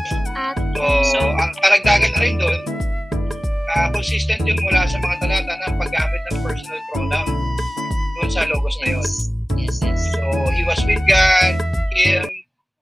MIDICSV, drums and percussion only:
0, 0, Header, 1, 2, 480
1, 0, Start_track
1, 0, Tempo, 638298
1, 1625, Time_signature, 4, 2, 24, 8
1, 9241, End_track
2, 0, Start_track
2, 0, Title_t, "Drums"
2, 83, Note_on_c, 9, 82, 75
2, 84, Note_on_c, 9, 36, 92
2, 158, Note_off_c, 9, 82, 0
2, 159, Note_off_c, 9, 36, 0
2, 190, Note_on_c, 9, 82, 73
2, 265, Note_off_c, 9, 82, 0
2, 426, Note_on_c, 9, 36, 100
2, 427, Note_on_c, 9, 37, 84
2, 427, Note_on_c, 9, 45, 86
2, 429, Note_on_c, 9, 82, 51
2, 501, Note_off_c, 9, 36, 0
2, 502, Note_off_c, 9, 37, 0
2, 503, Note_off_c, 9, 45, 0
2, 504, Note_off_c, 9, 82, 0
2, 566, Note_on_c, 9, 37, 92
2, 569, Note_on_c, 9, 82, 77
2, 641, Note_off_c, 9, 37, 0
2, 645, Note_off_c, 9, 82, 0
2, 664, Note_on_c, 9, 36, 93
2, 669, Note_on_c, 9, 82, 70
2, 739, Note_off_c, 9, 36, 0
2, 744, Note_off_c, 9, 82, 0
2, 904, Note_on_c, 9, 82, 54
2, 979, Note_off_c, 9, 82, 0
2, 1044, Note_on_c, 9, 37, 99
2, 1045, Note_on_c, 9, 82, 81
2, 1119, Note_off_c, 9, 37, 0
2, 1120, Note_off_c, 9, 82, 0
2, 1153, Note_on_c, 9, 82, 68
2, 1228, Note_off_c, 9, 82, 0
2, 1383, Note_on_c, 9, 82, 46
2, 1458, Note_off_c, 9, 82, 0
2, 1519, Note_on_c, 9, 82, 80
2, 1524, Note_on_c, 9, 37, 87
2, 1594, Note_off_c, 9, 82, 0
2, 1600, Note_off_c, 9, 37, 0
2, 1626, Note_on_c, 9, 82, 75
2, 1701, Note_off_c, 9, 82, 0
2, 1860, Note_on_c, 9, 82, 59
2, 1866, Note_on_c, 9, 37, 99
2, 1935, Note_off_c, 9, 82, 0
2, 1941, Note_off_c, 9, 37, 0
2, 2005, Note_on_c, 9, 82, 78
2, 2080, Note_off_c, 9, 82, 0
2, 2106, Note_on_c, 9, 36, 87
2, 2112, Note_on_c, 9, 82, 75
2, 2182, Note_off_c, 9, 36, 0
2, 2187, Note_off_c, 9, 82, 0
2, 2345, Note_on_c, 9, 36, 92
2, 2346, Note_on_c, 9, 37, 82
2, 2346, Note_on_c, 9, 45, 88
2, 2348, Note_on_c, 9, 82, 53
2, 2421, Note_off_c, 9, 36, 0
2, 2421, Note_off_c, 9, 37, 0
2, 2422, Note_off_c, 9, 45, 0
2, 2423, Note_off_c, 9, 82, 0
2, 2487, Note_on_c, 9, 37, 93
2, 2490, Note_on_c, 9, 82, 74
2, 2562, Note_off_c, 9, 37, 0
2, 2565, Note_off_c, 9, 82, 0
2, 2584, Note_on_c, 9, 36, 90
2, 2587, Note_on_c, 9, 82, 68
2, 2659, Note_off_c, 9, 36, 0
2, 2663, Note_off_c, 9, 82, 0
2, 2824, Note_on_c, 9, 82, 53
2, 2899, Note_off_c, 9, 82, 0
2, 2964, Note_on_c, 9, 37, 102
2, 2965, Note_on_c, 9, 82, 86
2, 3040, Note_off_c, 9, 37, 0
2, 3041, Note_off_c, 9, 82, 0
2, 3072, Note_on_c, 9, 82, 69
2, 3148, Note_off_c, 9, 82, 0
2, 3303, Note_on_c, 9, 82, 50
2, 3378, Note_off_c, 9, 82, 0
2, 3438, Note_on_c, 9, 82, 80
2, 3443, Note_on_c, 9, 37, 92
2, 3513, Note_off_c, 9, 82, 0
2, 3518, Note_off_c, 9, 37, 0
2, 3545, Note_on_c, 9, 36, 119
2, 3545, Note_on_c, 9, 82, 76
2, 3620, Note_off_c, 9, 36, 0
2, 3620, Note_off_c, 9, 82, 0
2, 3779, Note_on_c, 9, 82, 58
2, 3785, Note_on_c, 9, 37, 101
2, 3854, Note_off_c, 9, 82, 0
2, 3860, Note_off_c, 9, 37, 0
2, 3923, Note_on_c, 9, 82, 80
2, 3924, Note_on_c, 9, 36, 95
2, 3998, Note_off_c, 9, 82, 0
2, 3999, Note_off_c, 9, 36, 0
2, 4030, Note_on_c, 9, 82, 72
2, 4105, Note_off_c, 9, 82, 0
2, 4265, Note_on_c, 9, 36, 92
2, 4266, Note_on_c, 9, 37, 85
2, 4266, Note_on_c, 9, 45, 89
2, 4268, Note_on_c, 9, 82, 53
2, 4340, Note_off_c, 9, 36, 0
2, 4341, Note_off_c, 9, 37, 0
2, 4341, Note_off_c, 9, 45, 0
2, 4343, Note_off_c, 9, 82, 0
2, 4406, Note_on_c, 9, 37, 95
2, 4409, Note_on_c, 9, 82, 74
2, 4481, Note_off_c, 9, 37, 0
2, 4485, Note_off_c, 9, 82, 0
2, 4504, Note_on_c, 9, 36, 89
2, 4508, Note_on_c, 9, 82, 67
2, 4579, Note_off_c, 9, 36, 0
2, 4583, Note_off_c, 9, 82, 0
2, 4742, Note_on_c, 9, 46, 57
2, 4742, Note_on_c, 9, 82, 55
2, 4817, Note_off_c, 9, 46, 0
2, 4817, Note_off_c, 9, 82, 0
2, 4884, Note_on_c, 9, 37, 101
2, 4885, Note_on_c, 9, 82, 81
2, 4959, Note_off_c, 9, 37, 0
2, 4960, Note_off_c, 9, 82, 0
2, 4992, Note_on_c, 9, 82, 68
2, 5067, Note_off_c, 9, 82, 0
2, 5223, Note_on_c, 9, 82, 49
2, 5298, Note_off_c, 9, 82, 0
2, 5358, Note_on_c, 9, 82, 81
2, 5363, Note_on_c, 9, 37, 91
2, 5433, Note_off_c, 9, 82, 0
2, 5438, Note_off_c, 9, 37, 0
2, 5463, Note_on_c, 9, 82, 79
2, 5539, Note_off_c, 9, 82, 0
2, 5700, Note_on_c, 9, 46, 59
2, 5700, Note_on_c, 9, 82, 58
2, 5706, Note_on_c, 9, 37, 101
2, 5775, Note_off_c, 9, 46, 0
2, 5775, Note_off_c, 9, 82, 0
2, 5781, Note_off_c, 9, 37, 0
2, 5846, Note_on_c, 9, 82, 79
2, 5921, Note_off_c, 9, 82, 0
2, 5946, Note_on_c, 9, 36, 95
2, 5950, Note_on_c, 9, 82, 76
2, 6021, Note_off_c, 9, 36, 0
2, 6026, Note_off_c, 9, 82, 0
2, 6185, Note_on_c, 9, 36, 100
2, 6187, Note_on_c, 9, 37, 89
2, 6187, Note_on_c, 9, 45, 88
2, 6189, Note_on_c, 9, 82, 54
2, 6260, Note_off_c, 9, 36, 0
2, 6262, Note_off_c, 9, 37, 0
2, 6263, Note_off_c, 9, 45, 0
2, 6264, Note_off_c, 9, 82, 0
2, 6325, Note_on_c, 9, 37, 95
2, 6328, Note_on_c, 9, 82, 77
2, 6400, Note_off_c, 9, 37, 0
2, 6403, Note_off_c, 9, 82, 0
2, 6423, Note_on_c, 9, 36, 93
2, 6427, Note_on_c, 9, 82, 66
2, 6498, Note_off_c, 9, 36, 0
2, 6502, Note_off_c, 9, 82, 0
2, 6661, Note_on_c, 9, 46, 57
2, 6661, Note_on_c, 9, 82, 54
2, 6736, Note_off_c, 9, 46, 0
2, 6736, Note_off_c, 9, 82, 0
2, 6803, Note_on_c, 9, 37, 103
2, 6804, Note_on_c, 9, 82, 84
2, 6878, Note_off_c, 9, 37, 0
2, 6879, Note_off_c, 9, 82, 0
2, 6912, Note_on_c, 9, 82, 70
2, 6987, Note_off_c, 9, 82, 0
2, 7141, Note_on_c, 9, 82, 49
2, 7144, Note_on_c, 9, 45, 101
2, 7216, Note_off_c, 9, 82, 0
2, 7219, Note_off_c, 9, 45, 0
2, 7277, Note_on_c, 9, 82, 80
2, 7283, Note_on_c, 9, 37, 90
2, 7353, Note_off_c, 9, 82, 0
2, 7358, Note_off_c, 9, 37, 0
2, 7382, Note_on_c, 9, 82, 81
2, 7383, Note_on_c, 9, 36, 120
2, 7458, Note_off_c, 9, 36, 0
2, 7458, Note_off_c, 9, 82, 0
2, 7617, Note_on_c, 9, 82, 56
2, 7623, Note_on_c, 9, 37, 109
2, 7693, Note_off_c, 9, 82, 0
2, 7699, Note_off_c, 9, 37, 0
2, 7762, Note_on_c, 9, 82, 80
2, 7838, Note_off_c, 9, 82, 0
2, 7865, Note_on_c, 9, 36, 93
2, 7868, Note_on_c, 9, 82, 76
2, 7940, Note_off_c, 9, 36, 0
2, 7943, Note_off_c, 9, 82, 0
2, 8105, Note_on_c, 9, 36, 99
2, 8105, Note_on_c, 9, 37, 83
2, 8105, Note_on_c, 9, 45, 91
2, 8107, Note_on_c, 9, 82, 53
2, 8180, Note_off_c, 9, 36, 0
2, 8180, Note_off_c, 9, 37, 0
2, 8180, Note_off_c, 9, 45, 0
2, 8182, Note_off_c, 9, 82, 0
2, 8243, Note_on_c, 9, 37, 96
2, 8247, Note_on_c, 9, 82, 77
2, 8319, Note_off_c, 9, 37, 0
2, 8322, Note_off_c, 9, 82, 0
2, 8343, Note_on_c, 9, 36, 108
2, 8346, Note_on_c, 9, 82, 70
2, 8418, Note_off_c, 9, 36, 0
2, 8421, Note_off_c, 9, 82, 0
2, 8580, Note_on_c, 9, 46, 56
2, 8580, Note_on_c, 9, 82, 55
2, 8655, Note_off_c, 9, 46, 0
2, 8655, Note_off_c, 9, 82, 0
2, 8721, Note_on_c, 9, 37, 106
2, 8722, Note_on_c, 9, 82, 88
2, 8796, Note_off_c, 9, 37, 0
2, 8797, Note_off_c, 9, 82, 0
2, 8824, Note_on_c, 9, 36, 87
2, 8829, Note_on_c, 9, 82, 71
2, 8899, Note_off_c, 9, 36, 0
2, 8904, Note_off_c, 9, 82, 0
2, 9061, Note_on_c, 9, 82, 49
2, 9063, Note_on_c, 9, 45, 96
2, 9136, Note_off_c, 9, 82, 0
2, 9139, Note_off_c, 9, 45, 0
2, 9197, Note_on_c, 9, 82, 80
2, 9202, Note_on_c, 9, 37, 95
2, 9241, Note_off_c, 9, 37, 0
2, 9241, Note_off_c, 9, 82, 0
2, 9241, End_track
0, 0, End_of_file